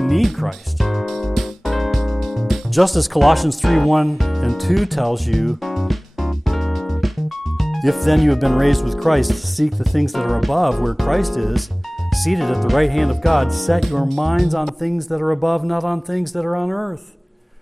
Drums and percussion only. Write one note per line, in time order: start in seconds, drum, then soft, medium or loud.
0.09 closed hi-hat soft
0.24 kick loud
0.24 snare loud
0.24 tambourine medium
0.38 closed hi-hat soft
0.52 closed hi-hat medium
0.52 tambourine medium
0.66 closed hi-hat medium
0.80 kick loud
0.80 closed hi-hat loud
0.80 tambourine soft
0.94 closed hi-hat medium
1.08 closed hi-hat medium
1.08 tambourine medium
1.23 closed hi-hat medium
1.36 kick medium
1.36 snare loud
1.36 tambourine loud
1.51 closed hi-hat medium
1.65 closed hi-hat medium
1.65 tambourine medium
1.80 closed hi-hat medium
1.94 kick loud
1.94 closed hi-hat medium
1.94 tambourine medium
2.08 closed hi-hat medium
2.22 closed hi-hat medium
2.22 tambourine soft
2.37 closed hi-hat soft
2.50 kick loud
2.50 snare loud
2.50 tambourine loud
2.65 closed hi-hat soft
2.79 closed hi-hat medium
2.79 tambourine medium
2.93 closed hi-hat medium
3.21 kick loud
3.21 snare loud
3.21 crash medium
3.64 kick loud
3.64 snare loud
3.64 crash medium
4.20 kick loud
4.20 closed hi-hat medium
4.35 closed hi-hat medium
4.49 closed hi-hat medium
4.63 closed hi-hat soft
4.77 kick loud
4.77 snare loud
4.91 closed hi-hat soft
5.05 closed hi-hat medium
5.19 closed hi-hat medium
5.33 kick loud
5.33 closed hi-hat medium
5.48 closed hi-hat soft
5.62 closed hi-hat medium
5.76 closed hi-hat medium
5.90 kick medium
5.90 snare medium
6.05 closed hi-hat medium
6.19 closed hi-hat medium
6.33 closed hi-hat soft
6.47 kick loud
6.47 closed hi-hat medium
6.61 closed hi-hat medium
6.75 closed hi-hat medium
6.89 closed hi-hat soft
7.03 kick loud
7.03 snare loud
7.18 closed hi-hat soft
7.32 closed hi-hat medium
7.46 closed hi-hat soft
7.60 kick loud
7.60 closed hi-hat loud
7.74 closed hi-hat medium
7.89 closed hi-hat medium
8.03 closed hi-hat medium
8.17 kick medium
8.17 snare medium
8.31 closed hi-hat medium
8.45 closed hi-hat medium
8.59 closed hi-hat medium
8.73 kick loud
8.73 closed hi-hat medium
8.87 closed hi-hat medium
9.02 closed hi-hat medium
9.16 closed hi-hat soft
9.30 kick loud
9.30 snare loud
9.44 closed hi-hat soft
9.58 closed hi-hat medium
9.72 closed hi-hat medium
9.86 kick loud
9.86 closed hi-hat loud
10.00 closed hi-hat soft
10.15 closed hi-hat medium
10.29 closed hi-hat medium
10.43 kick medium
10.43 snare loud
10.57 closed hi-hat medium
10.71 closed hi-hat medium
10.86 closed hi-hat soft
10.99 kick loud
10.99 closed hi-hat medium
11.14 closed hi-hat medium
11.28 closed hi-hat medium
11.42 closed hi-hat soft
11.56 kick loud
11.56 snare loud
11.70 closed hi-hat soft
11.84 closed hi-hat medium
11.98 closed hi-hat medium
12.12 kick loud
12.12 closed hi-hat medium
12.27 closed hi-hat soft
12.41 closed hi-hat medium
12.55 closed hi-hat medium
12.69 kick medium
12.69 snare loud
12.83 closed hi-hat medium
12.97 open hi-hat medium
13.12 closed hi-hat soft
13.26 kick loud
13.26 closed hi-hat medium
13.26 tambourine soft
13.40 closed hi-hat medium
13.54 closed hi-hat medium
13.54 tambourine soft
13.68 closed hi-hat soft
13.83 kick loud
13.83 snare loud
13.83 tambourine medium
13.97 closed hi-hat soft
14.11 closed hi-hat medium
14.11 tambourine soft
14.25 closed hi-hat medium
14.39 kick loud
14.39 closed hi-hat loud
14.39 tambourine soft
14.53 closed hi-hat medium